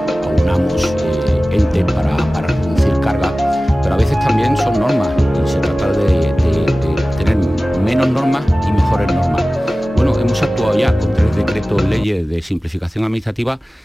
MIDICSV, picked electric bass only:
0, 0, Header, 1, 2, 480
1, 0, Start_track
1, 0, Key_signature, -5, "major"
1, 0, Tempo, 599880
1, 304, Time_signature, 4, 2, 24, 8
1, 9635, End_track
2, 0, Start_track
2, 0, Title_t, "Picked electric bass"
2, 0, Program_c, 0, 34
2, 303, Note_on_c, 0, 29, 107
2, 873, Note_off_c, 0, 29, 0
2, 1025, Note_on_c, 0, 29, 96
2, 1217, Note_off_c, 0, 29, 0
2, 1384, Note_on_c, 0, 41, 93
2, 1480, Note_off_c, 0, 41, 0
2, 1499, Note_on_c, 0, 36, 96
2, 1597, Note_off_c, 0, 36, 0
2, 1622, Note_on_c, 0, 37, 92
2, 1719, Note_off_c, 0, 37, 0
2, 1744, Note_on_c, 0, 39, 87
2, 1936, Note_off_c, 0, 39, 0
2, 1985, Note_on_c, 0, 36, 88
2, 2081, Note_off_c, 0, 36, 0
2, 2225, Note_on_c, 0, 37, 103
2, 2795, Note_off_c, 0, 37, 0
2, 2951, Note_on_c, 0, 37, 98
2, 3140, Note_off_c, 0, 37, 0
2, 3190, Note_on_c, 0, 32, 89
2, 3380, Note_off_c, 0, 32, 0
2, 3428, Note_on_c, 0, 32, 87
2, 3810, Note_off_c, 0, 32, 0
2, 4146, Note_on_c, 0, 37, 109
2, 4715, Note_off_c, 0, 37, 0
2, 4868, Note_on_c, 0, 37, 93
2, 5058, Note_off_c, 0, 37, 0
2, 5110, Note_on_c, 0, 32, 86
2, 5300, Note_off_c, 0, 32, 0
2, 5347, Note_on_c, 0, 36, 96
2, 5538, Note_off_c, 0, 36, 0
2, 5583, Note_on_c, 0, 37, 91
2, 5775, Note_off_c, 0, 37, 0
2, 5824, Note_on_c, 0, 29, 89
2, 6496, Note_off_c, 0, 29, 0
2, 6789, Note_on_c, 0, 29, 96
2, 6979, Note_off_c, 0, 29, 0
2, 7027, Note_on_c, 0, 36, 95
2, 7267, Note_on_c, 0, 29, 97
2, 7279, Note_off_c, 0, 36, 0
2, 7650, Note_off_c, 0, 29, 0
2, 7985, Note_on_c, 0, 32, 99
2, 8554, Note_off_c, 0, 32, 0
2, 8705, Note_on_c, 0, 32, 94
2, 8896, Note_off_c, 0, 32, 0
2, 8951, Note_on_c, 0, 39, 87
2, 9190, Note_off_c, 0, 39, 0
2, 9190, Note_on_c, 0, 34, 92
2, 9379, Note_off_c, 0, 34, 0
2, 9418, Note_on_c, 0, 36, 84
2, 9612, Note_off_c, 0, 36, 0
2, 9635, End_track
0, 0, End_of_file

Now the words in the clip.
aunamos eh, entes para, reducir carga, pero a veces también son normas y se trata de, de, tener menos normas y mejores normas. Bueno, hemos actuado ya con tres decretos leyes de simplificación administrativa